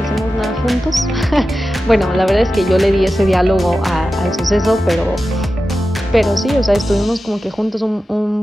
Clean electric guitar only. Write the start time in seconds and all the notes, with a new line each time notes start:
0.04 D4
0.18 C4
0.44 D4
0.57 muted clean electric guitar stroke
0.70 E4
0.97 muted clean electric guitar stroke
1.10 C4
1.23 muted clean electric guitar stroke
1.36 E4
1.49 D4
1.75 C4
1.89 muted clean electric guitar stroke
2.15 A3
2.41 muted clean electric guitar stroke
2.54 A3
2.68 C4
2.94 D4
3.07 muted clean electric guitar stroke
3.20 C4
3.47 E4
3.60 muted clean electric guitar stroke
3.73 D4
3.86 C4
4.12 muted clean electric guitar stroke
4.26 D4
4.39 C4
4.65 E4
4.78 muted clean electric guitar stroke
4.92 D4
5.18 muted clean electric guitar stroke
5.31 C4
5.44 muted clean electric guitar stroke
5.57 D4
5.70 C4
5.97 C4
6.10 muted clean electric guitar stroke
6.36 A3
6.49 A3
6.76 A3